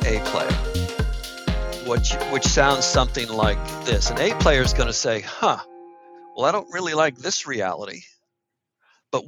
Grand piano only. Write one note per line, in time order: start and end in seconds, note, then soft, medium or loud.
0.00 0.12 C4 medium
0.00 0.12 G4 medium
0.00 0.12 A#4 medium
0.00 0.12 C5 medium
0.00 0.12 D#5 medium
0.16 0.24 C4 loud
0.16 0.24 G4 medium
0.16 0.24 A#4 medium
0.16 0.24 C5 medium
0.16 0.24 F5 loud
0.26 0.38 C4 medium
0.26 0.38 G4 medium
0.26 0.38 A#4 medium
0.26 0.38 C5 medium
0.26 0.38 D#5 loud
0.40 0.61 C4 medium
0.40 0.61 G4 medium
0.40 0.61 A#4 medium
0.40 0.61 C5 medium
0.40 0.61 D#5 loud
1.48 1.70 F3 medium
1.48 1.70 F4 medium
1.48 1.70 G#4 medium
1.48 1.70 C5 medium
1.48 1.70 D#5 medium
2.11 2.20 F3 loud
2.11 2.20 F4 medium
2.11 2.20 G#4 medium
2.11 2.20 C5 medium
2.11 2.20 F5 loud
2.21 2.36 F3 medium
2.21 2.36 F4 medium
2.21 2.36 G#4 medium
2.21 2.36 C5 medium
2.21 2.36 G5 loud
2.59 2.93 F3 medium
2.59 2.93 F4 medium
2.59 2.93 G#4 medium
2.59 2.93 C5 medium
2.59 2.93 F5 loud
3.43 4.02 D#3 medium
3.43 4.02 D#4 medium
3.43 4.02 G4 medium
3.43 4.02 A#4 medium
3.43 4.02 D#5 medium
4.06 4.14 D#3 medium
4.06 4.14 D#4 medium
4.06 4.14 G4 medium
4.06 4.14 A#4 medium
4.06 4.14 F5 loud
4.30 4.42 D#3 medium
4.30 4.42 D#4 medium
4.30 4.42 G4 medium
4.30 4.42 A#4 medium
4.30 4.42 D#5 medium
4.65 4.84 F4 medium
4.65 4.84 G#4 medium
4.65 4.84 C5 medium
4.65 4.84 D#5 medium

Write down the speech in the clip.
a player which which sounds something like this. An A player is going to say, "Huh, well, I don't really like this reality, but